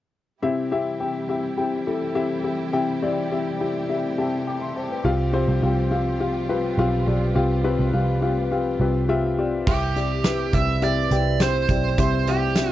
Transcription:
0.42 upright piano C3 C4 E4 G4 E5, string section C3 E3 G3 E4 G4
0.71 upright piano C4 E4 G4 E5
1.00 upright piano C4 E4 G4 G5
1.29 upright piano C4 E4 G4 E5
1.57 upright piano C4 E4 G4 G5
1.87 upright piano C4 E4 G4 A4
2.15 upright piano C4 E4 G4 E5
2.44 upright piano C4 E4 G4 E5
2.73 upright piano C3 C4 E4 G4 G5
3.02 upright piano C4 E4 G4 D5
3.31 upright piano C4 E4 G4 E5
3.61 upright piano C4 E4 G4 G5
3.89 upright piano C4 E4 G4 E5
4.18 upright piano C4 E4 G4 E5 A5
4.47 upright piano G5 D6
4.61 upright piano E5 C6
4.76 upright piano C5 A5
4.90 upright piano B4 G5
5.04 picked electric bass C2, upright piano C3 C4 F4 G4 F5, string section F3 G3 F4
5.33 upright piano C4 F4 G4 C5
5.48 picked electric bass C2
5.62 picked electric bass C2, upright piano C4 F4 G4 F5
5.91 upright piano C4 F4 G4 F5
6.20 upright piano C4 F4 G4 F5
6.49 upright piano C4 F4 G4 B4
6.78 picked electric bass B1, upright piano C4 F4 G4 F5
7.07 picked electric bass B1, upright piano C4 F4 G4 D5
7.35 picked electric bass C2, upright piano C3 C4 F4 G4 F5
7.64 upright piano C4 F4 G4 B4
7.79 picked electric bass C2
7.93 picked electric bass C2, upright piano C4 F4 G4 F5
8.22 upright piano C4 F4 G4 F5
8.51 upright piano C4 F4 G4 F5
8.80 picked electric bass C2, upright piano C4 F4 G4 B4
9.09 upright piano C4 F4 G4 E5
9.38 upright piano C4 F4 G4 D5
9.67 picked electric bass C2, upright piano C3 C4 E4 G4 E5, lead electric guitar G4, kick, crash
9.96 upright piano C4 E4 G4 D5, closed hi-hat
10.24 upright piano C4 E4 G4 B4, snare, closed hi-hat
10.53 picked electric bass C2, upright piano C4 E4 G4 E5, lead electric guitar E5, kick, closed hi-hat
10.82 upright piano C4 E4 G4 E5, lead electric guitar D5, closed hi-hat
11.11 picked electric bass C2, upright piano C4 E4 G4 G5, closed hi-hat
11.40 upright piano C4 E4 G4 C5, lead electric guitar C5, snare, closed hi-hat
11.69 picked electric bass B1, upright piano C4 E4 G4 D5, kick, closed hi-hat
11.98 picked electric bass C2, upright piano C3 C4 E4 G4 E5, lead electric guitar C5, kick, closed hi-hat
12.27 upright piano C4 E4 G4 E5, lead electric guitar G4, closed hi-hat
12.56 upright piano C4 E4 G4 E5, snare, closed hi-hat
12.70 lead electric guitar F4

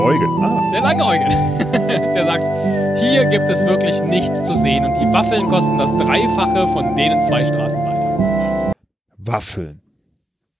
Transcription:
Already playing: harmonium E2 A2 G3, felt piano E2 B2 E3 B3, flute B5
0.37 felt piano G3, flute A5
0.81 harmonium G2 D3 B3, felt piano G2, flute G5
0.87 flute F5
0.95 flute G5
1.27 felt piano D3
1.72 felt piano G3, flute E5
2.19 felt piano D4
2.64 felt piano G3, flute D5
3.12 felt piano D3
3.60 felt piano G3
4.07 felt piano B3, flute E5
4.19 flute F5
4.24 flute E5
4.34 flute D5
4.40 flute E5
4.47 flute G5
4.53 harmonium D2 A2 F3, felt piano D2, flute F5
5.01 felt piano A2
5.38 flute B5
5.47 felt piano D3, flute A5
5.92 felt piano F3, flute A5
6.38 flute G5
6.82 flute F5
6.89 flute G5
6.96 flute F5
7.29 felt piano D3, flute D5
7.74 flute F5
8.16 felt piano C2, harmonium D3 E3 C4, flute E5
8.66 felt piano G2

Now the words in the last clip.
Eugen. Ah. Der lange Eugen. der sagt, hier gibt es wirklich nichts zu sehen und die Waffeln kosten das Dreifache von denen zwei Straßen weiter. Waffeln.